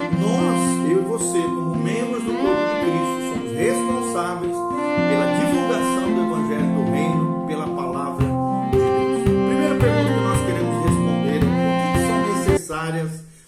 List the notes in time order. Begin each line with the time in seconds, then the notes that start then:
Already playing: F4
0.12 F3 C4
0.40 F4
0.67 C4
1.21 F4
1.47 C4
1.74 A#3
2.28 D4 F4
2.54 A#3
2.82 C4 F4
3.35 A#3
3.62 F4
3.90 A#3
4.44 F4
4.71 C4
4.75 D4
4.97 F3 C4
5.52 C4 F4
5.79 C4
6.06 A3 F4
6.35 A3
6.59 F3 C4
6.87 F4
7.13 C4
7.66 F4
7.93 C4
8.19 C3 C4, cajon bass
8.49 G3
8.62 A#3
8.73 C4 G4, cajon bass
8.87 cajon slap
8.99 C4
9.14 A#3, cajon slap
9.26 G3 C4 G4, cajon bass
9.53 C4
9.68 cajon slap
9.79 A#2 D4, cajon bass
10.06 C4 A#4
10.33 D4, cajon bass
10.48 cajon slap
10.60 A#3 F4
10.75 cajon slap
10.87 F3 A#3 C4, cajon bass
11.28 cajon slap
11.41 F3 C4, cajon bass
11.94 F4, cajon bass
12.09 cajon slap
12.21 C4
12.36 cajon slap
12.48 C4 D4 G4, cajon bass